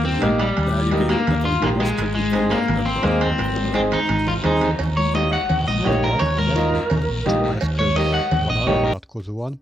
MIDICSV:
0, 0, Header, 1, 5, 480
1, 0, Start_track
1, 0, Key_signature, -3, "major"
1, 0, Tempo, 352113
1, 776, Time_signature, 4, 2, 24, 8
1, 12182, End_track
2, 0, Start_track
2, 0, Title_t, "Clean electric guitar"
2, 0, Program_c, 0, 27
2, 66, Note_on_c, 0, 60, 87
2, 307, Note_off_c, 0, 60, 0
2, 307, Note_on_c, 0, 58, 80
2, 537, Note_on_c, 0, 55, 92
2, 541, Note_off_c, 0, 58, 0
2, 1442, Note_off_c, 0, 55, 0
2, 1494, Note_on_c, 0, 58, 84
2, 1941, Note_off_c, 0, 58, 0
2, 1979, Note_on_c, 0, 65, 90
2, 2224, Note_off_c, 0, 65, 0
2, 2227, Note_on_c, 0, 58, 81
2, 2295, Note_off_c, 0, 58, 0
2, 2454, Note_on_c, 0, 56, 87
2, 2910, Note_off_c, 0, 56, 0
2, 2926, Note_on_c, 0, 56, 84
2, 3411, Note_off_c, 0, 56, 0
2, 3416, Note_on_c, 0, 58, 84
2, 3891, Note_on_c, 0, 60, 85
2, 3910, Note_off_c, 0, 58, 0
2, 4130, Note_on_c, 0, 58, 77
2, 4141, Note_off_c, 0, 60, 0
2, 4356, Note_off_c, 0, 58, 0
2, 4379, Note_on_c, 0, 60, 89
2, 5099, Note_off_c, 0, 60, 0
2, 5116, Note_on_c, 0, 60, 89
2, 5184, Note_off_c, 0, 60, 0
2, 5361, Note_on_c, 0, 63, 84
2, 5796, Note_off_c, 0, 63, 0
2, 5832, Note_on_c, 0, 65, 82
2, 5900, Note_off_c, 0, 65, 0
2, 6075, Note_on_c, 0, 63, 76
2, 6401, Note_off_c, 0, 63, 0
2, 6774, Note_on_c, 0, 73, 88
2, 7008, Note_off_c, 0, 73, 0
2, 7023, Note_on_c, 0, 75, 85
2, 7253, Note_off_c, 0, 75, 0
2, 7263, Note_on_c, 0, 78, 90
2, 7725, Note_off_c, 0, 78, 0
2, 7738, Note_on_c, 0, 75, 85
2, 8001, Note_off_c, 0, 75, 0
2, 8001, Note_on_c, 0, 73, 80
2, 8222, Note_off_c, 0, 73, 0
2, 8230, Note_on_c, 0, 70, 91
2, 8446, Note_on_c, 0, 73, 82
2, 8456, Note_off_c, 0, 70, 0
2, 8684, Note_off_c, 0, 73, 0
2, 8702, Note_on_c, 0, 70, 91
2, 10096, Note_off_c, 0, 70, 0
2, 10616, Note_on_c, 0, 73, 96
2, 10849, Note_off_c, 0, 73, 0
2, 10854, Note_on_c, 0, 75, 92
2, 11087, Note_off_c, 0, 75, 0
2, 11093, Note_on_c, 0, 78, 98
2, 11560, Note_off_c, 0, 78, 0
2, 11583, Note_on_c, 0, 75, 85
2, 11818, Note_off_c, 0, 75, 0
2, 11818, Note_on_c, 0, 73, 89
2, 12047, Note_off_c, 0, 73, 0
2, 12047, Note_on_c, 0, 70, 93
2, 12182, Note_off_c, 0, 70, 0
2, 12182, End_track
3, 0, Start_track
3, 0, Title_t, "Accordion"
3, 0, Program_c, 1, 21
3, 291, Note_on_c, 1, 58, 75
3, 294, Note_on_c, 1, 63, 62
3, 298, Note_on_c, 1, 67, 83
3, 629, Note_off_c, 1, 58, 0
3, 631, Note_off_c, 1, 63, 0
3, 633, Note_off_c, 1, 67, 0
3, 1248, Note_on_c, 1, 58, 84
3, 1257, Note_on_c, 1, 63, 75
3, 1263, Note_on_c, 1, 67, 94
3, 1588, Note_off_c, 1, 58, 0
3, 1592, Note_off_c, 1, 63, 0
3, 1595, Note_off_c, 1, 67, 0
3, 2212, Note_on_c, 1, 58, 70
3, 2219, Note_on_c, 1, 63, 67
3, 2226, Note_on_c, 1, 67, 79
3, 2550, Note_off_c, 1, 58, 0
3, 2553, Note_off_c, 1, 63, 0
3, 2557, Note_off_c, 1, 67, 0
3, 3162, Note_on_c, 1, 60, 70
3, 3168, Note_on_c, 1, 63, 64
3, 3174, Note_on_c, 1, 68, 76
3, 3505, Note_off_c, 1, 60, 0
3, 3508, Note_off_c, 1, 63, 0
3, 3511, Note_off_c, 1, 68, 0
3, 4130, Note_on_c, 1, 60, 76
3, 4134, Note_on_c, 1, 63, 66
3, 4137, Note_on_c, 1, 68, 80
3, 4469, Note_off_c, 1, 60, 0
3, 4471, Note_off_c, 1, 63, 0
3, 4473, Note_off_c, 1, 68, 0
3, 5090, Note_on_c, 1, 60, 72
3, 5097, Note_on_c, 1, 63, 61
3, 5105, Note_on_c, 1, 68, 73
3, 5429, Note_off_c, 1, 60, 0
3, 5433, Note_off_c, 1, 63, 0
3, 5437, Note_off_c, 1, 68, 0
3, 6043, Note_on_c, 1, 60, 70
3, 6050, Note_on_c, 1, 63, 68
3, 6056, Note_on_c, 1, 68, 82
3, 6386, Note_off_c, 1, 60, 0
3, 6390, Note_off_c, 1, 63, 0
3, 6392, Note_off_c, 1, 68, 0
3, 7016, Note_on_c, 1, 58, 69
3, 7019, Note_on_c, 1, 63, 68
3, 7026, Note_on_c, 1, 67, 75
3, 7352, Note_off_c, 1, 58, 0
3, 7354, Note_off_c, 1, 63, 0
3, 7357, Note_off_c, 1, 67, 0
3, 7966, Note_on_c, 1, 58, 76
3, 7975, Note_on_c, 1, 63, 69
3, 7981, Note_on_c, 1, 67, 87
3, 8307, Note_off_c, 1, 58, 0
3, 8312, Note_off_c, 1, 63, 0
3, 8315, Note_off_c, 1, 67, 0
3, 8926, Note_on_c, 1, 58, 73
3, 8935, Note_on_c, 1, 63, 68
3, 8941, Note_on_c, 1, 65, 79
3, 9267, Note_off_c, 1, 58, 0
3, 9271, Note_off_c, 1, 63, 0
3, 9275, Note_off_c, 1, 65, 0
3, 9898, Note_on_c, 1, 58, 92
3, 9904, Note_on_c, 1, 63, 78
3, 9904, Note_on_c, 1, 67, 102
3, 10233, Note_off_c, 1, 58, 0
3, 10236, Note_off_c, 1, 63, 0
3, 10236, Note_off_c, 1, 67, 0
3, 10854, Note_on_c, 1, 58, 74
3, 10862, Note_on_c, 1, 63, 69
3, 10872, Note_on_c, 1, 67, 78
3, 11190, Note_off_c, 1, 58, 0
3, 11195, Note_off_c, 1, 63, 0
3, 11200, Note_off_c, 1, 67, 0
3, 11817, Note_on_c, 1, 58, 75
3, 11819, Note_on_c, 1, 63, 69
3, 11823, Note_on_c, 1, 67, 86
3, 12152, Note_off_c, 1, 58, 0
3, 12153, Note_off_c, 1, 63, 0
3, 12155, Note_off_c, 1, 67, 0
3, 12182, End_track
4, 0, Start_track
4, 0, Title_t, "Fingered electric bass"
4, 0, Program_c, 2, 33
4, 0, Note_on_c, 2, 39, 84
4, 207, Note_off_c, 2, 39, 0
4, 296, Note_on_c, 2, 34, 98
4, 680, Note_off_c, 2, 34, 0
4, 783, Note_on_c, 2, 39, 89
4, 1548, Note_off_c, 2, 39, 0
4, 1738, Note_on_c, 2, 39, 90
4, 2121, Note_off_c, 2, 39, 0
4, 2225, Note_on_c, 2, 34, 91
4, 2605, Note_off_c, 2, 34, 0
4, 2700, Note_on_c, 2, 32, 83
4, 3467, Note_off_c, 2, 32, 0
4, 3660, Note_on_c, 2, 32, 92
4, 4042, Note_off_c, 2, 32, 0
4, 4138, Note_on_c, 2, 39, 96
4, 4521, Note_off_c, 2, 39, 0
4, 4623, Note_on_c, 2, 32, 90
4, 5389, Note_off_c, 2, 32, 0
4, 5580, Note_on_c, 2, 32, 89
4, 5962, Note_off_c, 2, 32, 0
4, 6060, Note_on_c, 2, 39, 95
4, 6443, Note_off_c, 2, 39, 0
4, 6530, Note_on_c, 2, 39, 81
4, 7300, Note_off_c, 2, 39, 0
4, 7492, Note_on_c, 2, 39, 99
4, 7686, Note_off_c, 2, 39, 0
4, 7734, Note_on_c, 2, 34, 99
4, 7927, Note_off_c, 2, 34, 0
4, 7978, Note_on_c, 2, 34, 89
4, 8361, Note_off_c, 2, 34, 0
4, 8458, Note_on_c, 2, 39, 85
4, 9225, Note_off_c, 2, 39, 0
4, 9421, Note_on_c, 2, 39, 98
4, 9611, Note_off_c, 2, 39, 0
4, 9660, Note_on_c, 2, 34, 102
4, 9851, Note_off_c, 2, 34, 0
4, 9901, Note_on_c, 2, 34, 93
4, 10283, Note_off_c, 2, 34, 0
4, 10386, Note_on_c, 2, 39, 92
4, 11150, Note_off_c, 2, 39, 0
4, 11335, Note_on_c, 2, 39, 96
4, 11527, Note_off_c, 2, 39, 0
4, 11581, Note_on_c, 2, 34, 104
4, 11771, Note_off_c, 2, 34, 0
4, 11820, Note_on_c, 2, 34, 93
4, 12182, Note_off_c, 2, 34, 0
4, 12182, End_track
5, 0, Start_track
5, 0, Title_t, "Drums"
5, 296, Note_on_c, 9, 63, 79
5, 296, Note_on_c, 9, 65, 64
5, 298, Note_on_c, 9, 73, 68
5, 432, Note_off_c, 9, 63, 0
5, 433, Note_off_c, 9, 65, 0
5, 434, Note_off_c, 9, 73, 0
5, 537, Note_on_c, 9, 65, 66
5, 546, Note_on_c, 9, 73, 64
5, 673, Note_off_c, 9, 65, 0
5, 682, Note_off_c, 9, 73, 0
5, 773, Note_on_c, 9, 65, 66
5, 780, Note_on_c, 9, 74, 68
5, 909, Note_off_c, 9, 65, 0
5, 916, Note_off_c, 9, 74, 0
5, 1245, Note_on_c, 9, 65, 62
5, 1252, Note_on_c, 9, 73, 67
5, 1255, Note_on_c, 9, 63, 76
5, 1382, Note_off_c, 9, 65, 0
5, 1388, Note_off_c, 9, 73, 0
5, 1392, Note_off_c, 9, 63, 0
5, 1487, Note_on_c, 9, 65, 67
5, 1495, Note_on_c, 9, 73, 67
5, 1623, Note_off_c, 9, 65, 0
5, 1631, Note_off_c, 9, 73, 0
5, 1726, Note_on_c, 9, 74, 68
5, 1734, Note_on_c, 9, 65, 61
5, 1737, Note_on_c, 9, 64, 80
5, 1862, Note_off_c, 9, 74, 0
5, 1870, Note_off_c, 9, 65, 0
5, 1874, Note_off_c, 9, 64, 0
5, 2204, Note_on_c, 9, 73, 72
5, 2212, Note_on_c, 9, 65, 65
5, 2212, Note_on_c, 9, 66, 68
5, 2215, Note_on_c, 9, 63, 76
5, 2215, Note_on_c, 9, 64, 66
5, 2340, Note_off_c, 9, 73, 0
5, 2349, Note_off_c, 9, 65, 0
5, 2349, Note_off_c, 9, 66, 0
5, 2351, Note_off_c, 9, 63, 0
5, 2351, Note_off_c, 9, 64, 0
5, 2451, Note_on_c, 9, 73, 68
5, 2456, Note_on_c, 9, 65, 64
5, 2587, Note_off_c, 9, 73, 0
5, 2592, Note_off_c, 9, 65, 0
5, 2680, Note_on_c, 9, 74, 64
5, 2704, Note_on_c, 9, 65, 66
5, 2816, Note_off_c, 9, 74, 0
5, 2841, Note_off_c, 9, 65, 0
5, 2939, Note_on_c, 9, 63, 71
5, 3075, Note_off_c, 9, 63, 0
5, 3161, Note_on_c, 9, 73, 67
5, 3178, Note_on_c, 9, 65, 64
5, 3180, Note_on_c, 9, 63, 81
5, 3297, Note_off_c, 9, 73, 0
5, 3314, Note_off_c, 9, 65, 0
5, 3317, Note_off_c, 9, 63, 0
5, 3399, Note_on_c, 9, 73, 72
5, 3424, Note_on_c, 9, 65, 66
5, 3536, Note_off_c, 9, 73, 0
5, 3560, Note_off_c, 9, 65, 0
5, 3648, Note_on_c, 9, 74, 66
5, 3656, Note_on_c, 9, 64, 78
5, 3658, Note_on_c, 9, 65, 59
5, 3784, Note_off_c, 9, 74, 0
5, 3793, Note_off_c, 9, 64, 0
5, 3794, Note_off_c, 9, 65, 0
5, 4129, Note_on_c, 9, 65, 69
5, 4129, Note_on_c, 9, 66, 65
5, 4133, Note_on_c, 9, 73, 65
5, 4135, Note_on_c, 9, 63, 74
5, 4266, Note_off_c, 9, 65, 0
5, 4266, Note_off_c, 9, 66, 0
5, 4269, Note_off_c, 9, 73, 0
5, 4271, Note_off_c, 9, 63, 0
5, 4377, Note_on_c, 9, 65, 71
5, 4379, Note_on_c, 9, 73, 64
5, 4513, Note_off_c, 9, 65, 0
5, 4516, Note_off_c, 9, 73, 0
5, 4610, Note_on_c, 9, 63, 93
5, 4611, Note_on_c, 9, 74, 68
5, 4622, Note_on_c, 9, 65, 65
5, 4747, Note_off_c, 9, 63, 0
5, 4747, Note_off_c, 9, 74, 0
5, 4759, Note_off_c, 9, 65, 0
5, 4855, Note_on_c, 9, 63, 81
5, 4991, Note_off_c, 9, 63, 0
5, 5092, Note_on_c, 9, 73, 66
5, 5096, Note_on_c, 9, 63, 79
5, 5099, Note_on_c, 9, 65, 61
5, 5228, Note_off_c, 9, 73, 0
5, 5233, Note_off_c, 9, 63, 0
5, 5235, Note_off_c, 9, 65, 0
5, 5330, Note_on_c, 9, 73, 65
5, 5341, Note_on_c, 9, 65, 67
5, 5345, Note_on_c, 9, 64, 73
5, 5466, Note_off_c, 9, 73, 0
5, 5478, Note_off_c, 9, 65, 0
5, 5481, Note_off_c, 9, 64, 0
5, 5574, Note_on_c, 9, 65, 63
5, 5577, Note_on_c, 9, 64, 78
5, 5583, Note_on_c, 9, 74, 63
5, 5710, Note_off_c, 9, 65, 0
5, 5713, Note_off_c, 9, 64, 0
5, 5719, Note_off_c, 9, 74, 0
5, 5818, Note_on_c, 9, 64, 94
5, 5954, Note_off_c, 9, 64, 0
5, 6048, Note_on_c, 9, 65, 66
5, 6048, Note_on_c, 9, 66, 72
5, 6052, Note_on_c, 9, 64, 67
5, 6057, Note_on_c, 9, 73, 69
5, 6184, Note_off_c, 9, 65, 0
5, 6184, Note_off_c, 9, 66, 0
5, 6189, Note_off_c, 9, 64, 0
5, 6193, Note_off_c, 9, 73, 0
5, 6287, Note_on_c, 9, 65, 69
5, 6292, Note_on_c, 9, 64, 91
5, 6302, Note_on_c, 9, 73, 64
5, 6424, Note_off_c, 9, 65, 0
5, 6428, Note_off_c, 9, 64, 0
5, 6438, Note_off_c, 9, 73, 0
5, 6527, Note_on_c, 9, 56, 100
5, 6538, Note_on_c, 9, 74, 66
5, 6541, Note_on_c, 9, 63, 32
5, 6541, Note_on_c, 9, 64, 68
5, 6664, Note_off_c, 9, 56, 0
5, 6675, Note_off_c, 9, 74, 0
5, 6677, Note_off_c, 9, 63, 0
5, 6677, Note_off_c, 9, 64, 0
5, 6784, Note_on_c, 9, 63, 71
5, 6920, Note_off_c, 9, 63, 0
5, 7018, Note_on_c, 9, 63, 89
5, 7020, Note_on_c, 9, 73, 65
5, 7154, Note_off_c, 9, 63, 0
5, 7156, Note_off_c, 9, 73, 0
5, 7257, Note_on_c, 9, 73, 67
5, 7394, Note_off_c, 9, 73, 0
5, 7489, Note_on_c, 9, 56, 75
5, 7494, Note_on_c, 9, 74, 70
5, 7499, Note_on_c, 9, 63, 35
5, 7499, Note_on_c, 9, 64, 81
5, 7626, Note_off_c, 9, 56, 0
5, 7630, Note_off_c, 9, 74, 0
5, 7635, Note_off_c, 9, 63, 0
5, 7635, Note_off_c, 9, 64, 0
5, 7747, Note_on_c, 9, 63, 67
5, 7884, Note_off_c, 9, 63, 0
5, 7963, Note_on_c, 9, 66, 71
5, 7979, Note_on_c, 9, 73, 75
5, 7985, Note_on_c, 9, 63, 83
5, 7985, Note_on_c, 9, 64, 70
5, 8099, Note_off_c, 9, 66, 0
5, 8116, Note_off_c, 9, 73, 0
5, 8122, Note_off_c, 9, 63, 0
5, 8122, Note_off_c, 9, 64, 0
5, 8214, Note_on_c, 9, 73, 67
5, 8350, Note_off_c, 9, 73, 0
5, 8443, Note_on_c, 9, 56, 107
5, 8464, Note_on_c, 9, 63, 32
5, 8464, Note_on_c, 9, 64, 68
5, 8465, Note_on_c, 9, 74, 67
5, 8579, Note_off_c, 9, 56, 0
5, 8600, Note_off_c, 9, 63, 0
5, 8600, Note_off_c, 9, 64, 0
5, 8602, Note_off_c, 9, 74, 0
5, 8697, Note_on_c, 9, 63, 72
5, 8833, Note_off_c, 9, 63, 0
5, 8938, Note_on_c, 9, 63, 93
5, 8942, Note_on_c, 9, 73, 69
5, 9075, Note_off_c, 9, 63, 0
5, 9079, Note_off_c, 9, 73, 0
5, 9186, Note_on_c, 9, 73, 72
5, 9322, Note_off_c, 9, 73, 0
5, 9404, Note_on_c, 9, 56, 82
5, 9421, Note_on_c, 9, 63, 34
5, 9421, Note_on_c, 9, 64, 83
5, 9427, Note_on_c, 9, 74, 70
5, 9541, Note_off_c, 9, 56, 0
5, 9558, Note_off_c, 9, 63, 0
5, 9558, Note_off_c, 9, 64, 0
5, 9564, Note_off_c, 9, 74, 0
5, 9893, Note_on_c, 9, 66, 70
5, 9895, Note_on_c, 9, 63, 77
5, 9895, Note_on_c, 9, 64, 72
5, 9899, Note_on_c, 9, 73, 76
5, 10030, Note_off_c, 9, 66, 0
5, 10032, Note_off_c, 9, 63, 0
5, 10032, Note_off_c, 9, 64, 0
5, 10036, Note_off_c, 9, 73, 0
5, 10140, Note_on_c, 9, 73, 69
5, 10277, Note_off_c, 9, 73, 0
5, 10371, Note_on_c, 9, 56, 103
5, 10390, Note_on_c, 9, 74, 74
5, 10508, Note_off_c, 9, 56, 0
5, 10526, Note_off_c, 9, 74, 0
5, 10615, Note_on_c, 9, 63, 76
5, 10751, Note_off_c, 9, 63, 0
5, 10854, Note_on_c, 9, 63, 92
5, 10872, Note_on_c, 9, 73, 70
5, 10990, Note_off_c, 9, 63, 0
5, 11009, Note_off_c, 9, 73, 0
5, 11098, Note_on_c, 9, 73, 75
5, 11234, Note_off_c, 9, 73, 0
5, 11332, Note_on_c, 9, 56, 77
5, 11334, Note_on_c, 9, 63, 35
5, 11334, Note_on_c, 9, 64, 80
5, 11339, Note_on_c, 9, 74, 70
5, 11469, Note_off_c, 9, 56, 0
5, 11471, Note_off_c, 9, 63, 0
5, 11471, Note_off_c, 9, 64, 0
5, 11475, Note_off_c, 9, 74, 0
5, 11814, Note_on_c, 9, 66, 68
5, 11817, Note_on_c, 9, 63, 81
5, 11817, Note_on_c, 9, 64, 72
5, 11821, Note_on_c, 9, 73, 73
5, 11950, Note_off_c, 9, 66, 0
5, 11953, Note_off_c, 9, 63, 0
5, 11953, Note_off_c, 9, 64, 0
5, 11957, Note_off_c, 9, 73, 0
5, 12062, Note_on_c, 9, 73, 68
5, 12182, Note_off_c, 9, 73, 0
5, 12182, End_track
0, 0, End_of_file